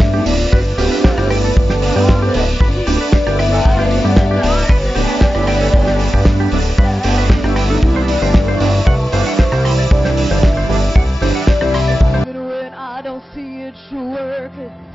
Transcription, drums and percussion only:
0.00 kick, snare
0.26 open hi-hat
0.53 kick
0.79 open hi-hat
1.04 kick, snare
1.18 cross-stick
1.30 cross-stick, open hi-hat
1.57 kick
1.70 snare
1.82 open hi-hat
2.09 kick, snare
2.34 open hi-hat
2.61 kick
2.87 open hi-hat
3.12 kick, snare
3.27 cross-stick
3.39 cross-stick, open hi-hat
3.65 kick
3.91 open hi-hat
4.17 kick, snare
4.43 open hi-hat
4.69 kick
4.95 open hi-hat
5.21 kick, snare
5.35 cross-stick
5.47 cross-stick, open hi-hat
5.74 kick
5.87 snare
5.99 open hi-hat
6.14 kick
6.25 kick, snare
6.52 open hi-hat
6.78 kick
7.03 open hi-hat
7.30 kick, snare
7.44 cross-stick
7.56 cross-stick, open hi-hat
7.83 kick
8.08 open hi-hat
8.34 kick, snare
8.60 open hi-hat
8.87 kick
9.12 open hi-hat
9.39 kick, snare
9.52 cross-stick
9.65 cross-stick, open hi-hat
9.91 kick
10.05 snare
10.17 open hi-hat
10.43 kick, snare
10.70 open hi-hat
10.96 kick
11.22 open hi-hat
11.47 kick, snare
11.61 cross-stick
11.74 cross-stick, open hi-hat
12.01 kick

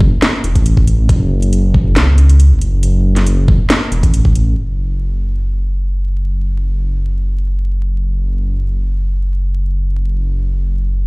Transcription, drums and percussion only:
0.00 kick
0.22 snare, closed hi-hat
0.44 closed hi-hat
0.55 kick, closed hi-hat
0.66 closed hi-hat
0.77 kick
0.87 closed hi-hat
1.09 kick, closed hi-hat
1.42 closed hi-hat
1.53 closed hi-hat
1.74 kick
1.96 snare, closed hi-hat
2.18 closed hi-hat
2.29 closed hi-hat
2.40 closed hi-hat
2.61 closed hi-hat
2.83 closed hi-hat
3.16 snare, closed hi-hat
3.27 closed hi-hat
3.48 kick
3.70 snare, closed hi-hat
3.92 closed hi-hat
4.03 kick, closed hi-hat
4.14 closed hi-hat
4.25 kick
4.35 closed hi-hat

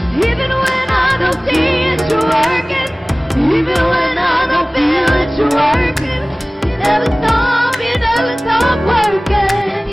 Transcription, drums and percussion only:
0.00 kick
0.22 kick, closed hi-hat
0.66 finger snap, closed hi-hat
0.89 kick
1.10 closed hi-hat
1.32 closed hi-hat
1.55 closed hi-hat
1.99 closed hi-hat
2.10 closed hi-hat
2.21 closed hi-hat
2.32 closed hi-hat
2.43 finger snap, closed hi-hat
2.87 closed hi-hat
3.09 kick, closed hi-hat
3.30 kick, closed hi-hat
3.75 kick, closed hi-hat
5.08 kick, closed hi-hat
5.51 closed hi-hat
5.74 kick
5.97 finger snap, closed hi-hat
6.41 closed hi-hat
6.63 kick
6.85 closed hi-hat
7.06 kick
7.28 kick, closed hi-hat
7.73 finger snap, closed hi-hat
7.95 kick
8.16 closed hi-hat
8.38 closed hi-hat
8.61 closed hi-hat
9.04 closed hi-hat
9.26 kick
9.49 finger snap, closed hi-hat

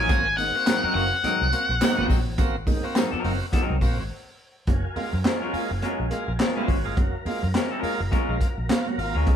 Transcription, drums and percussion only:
0.09 kick, closed hi-hat, tambourine, muted conga
0.38 open hi-hat, tambourine, muted conga
0.66 snare, clap, closed hi-hat, tambourine, high conga
0.96 open hi-hat
1.24 closed hi-hat, tambourine, muted conga
1.52 closed hi-hat, tambourine, muted conga
1.81 snare, clap, closed hi-hat, tambourine, high conga
1.99 high conga
2.10 kick, open hi-hat, tambourine
2.38 kick, closed hi-hat, tambourine, muted conga
2.67 kick, open hi-hat, tambourine, muted conga
2.95 snare, clap, closed hi-hat, tambourine, high conga
3.24 open hi-hat
3.53 kick, closed hi-hat, muted conga
3.81 kick, open hi-hat, tambourine
4.67 kick, closed hi-hat, muted conga
4.96 open hi-hat, muted conga
5.24 snare, clap, closed hi-hat, high conga
5.54 open hi-hat
5.82 closed hi-hat, muted conga
6.11 closed hi-hat, muted conga
6.39 snare, clap, closed hi-hat, high conga
6.57 high conga
6.68 kick, open hi-hat
6.97 kick, closed hi-hat, muted conga
7.26 open hi-hat, muted conga
7.54 snare, clap, closed hi-hat, high conga
7.83 open hi-hat
8.12 kick, closed hi-hat, muted conga
8.41 kick, closed hi-hat
8.69 snare, clap, closed hi-hat, high conga
8.87 high conga
8.99 open hi-hat
9.26 kick, closed hi-hat, muted conga

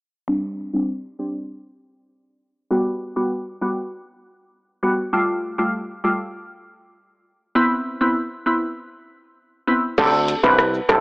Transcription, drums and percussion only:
9.98 kick, crash, shaker
10.13 shaker
10.28 closed hi-hat, shaker
10.43 kick, shaker
10.59 cross-stick, shaker
10.74 shaker
10.89 kick, cross-stick, closed hi-hat, shaker

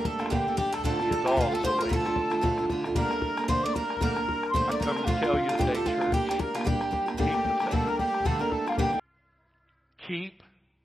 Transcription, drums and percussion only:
0.05 bodhran
0.20 bodhran
0.26 bodhran
0.32 bodhran
0.58 bodhran
0.74 bodhran
0.79 bodhran
0.84 bodhran
1.00 bodhran
1.11 bodhran
1.26 bodhran
1.32 bodhran
1.37 bodhran
1.64 bodhran
1.79 bodhran
1.85 bodhran
1.91 bodhran
2.06 bodhran
2.16 bodhran
2.32 bodhran
2.44 bodhran
2.58 bodhran
2.70 bodhran
2.84 bodhran
2.90 bodhran
2.95 bodhran
3.11 bodhran
3.22 bodhran
3.38 bodhran
3.44 bodhran
3.49 bodhran
3.76 bodhran
3.90 bodhran
3.96 bodhran
4.01 bodhran
4.17 bodhran
4.29 bodhran
4.43 bodhran
4.54 bodhran
4.81 bodhran
4.96 bodhran
5.07 bodhran
5.23 bodhran
5.34 bodhran
5.49 bodhran
5.55 bodhran
5.60 bodhran
5.86 bodhran
6.01 bodhran
6.08 bodhran
6.12 bodhran
6.29 bodhran
6.40 bodhran
6.55 bodhran
6.61 bodhran
6.67 bodhran
6.81 bodhran
6.93 bodhran
7.08 bodhran
7.14 bodhran
7.20 bodhran
7.34 bodhran
7.45 bodhran
7.60 bodhran
7.67 bodhran
7.73 bodhran
7.99 bodhran
8.14 bodhran
8.20 bodhran
8.26 bodhran
8.41 bodhran
8.52 bodhran
8.68 bodhran
8.72 bodhran
8.78 bodhran

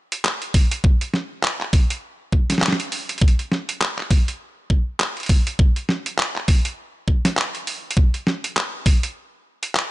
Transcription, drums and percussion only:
0.12 closed hi-hat
0.25 clap
0.42 closed hi-hat
0.54 kick, open hi-hat
0.71 closed hi-hat
0.84 kick
1.01 closed hi-hat
1.14 snare
1.43 clap
1.61 clap
1.73 kick, open hi-hat
1.90 closed hi-hat
2.32 kick
2.50 snare, closed hi-hat
2.52 snare
2.58 snare
2.62 clap, snare
2.68 snare
2.72 snare
2.80 closed hi-hat
2.92 open hi-hat
3.09 closed hi-hat
3.18 kick, closed hi-hat
3.28 closed hi-hat
3.39 closed hi-hat
3.52 snare
3.69 closed hi-hat
3.81 clap
3.99 clap
4.11 kick, open hi-hat
4.28 closed hi-hat
4.70 kick
5.00 clap
5.17 closed hi-hat
5.20 closed hi-hat
5.23 closed hi-hat
5.26 kick, closed hi-hat, open hi-hat
5.47 closed hi-hat
5.59 kick
5.76 closed hi-hat
5.89 snare
6.06 closed hi-hat
6.18 clap
6.36 clap
6.48 kick, open hi-hat
6.65 closed hi-hat
7.08 kick
7.25 snare, closed hi-hat
7.37 clap
7.55 closed hi-hat
7.67 open hi-hat
7.91 closed hi-hat
7.97 kick
8.14 closed hi-hat
8.27 snare
8.44 closed hi-hat
8.56 clap
8.86 kick, open hi-hat
9.03 closed hi-hat
9.63 closed hi-hat
9.75 clap

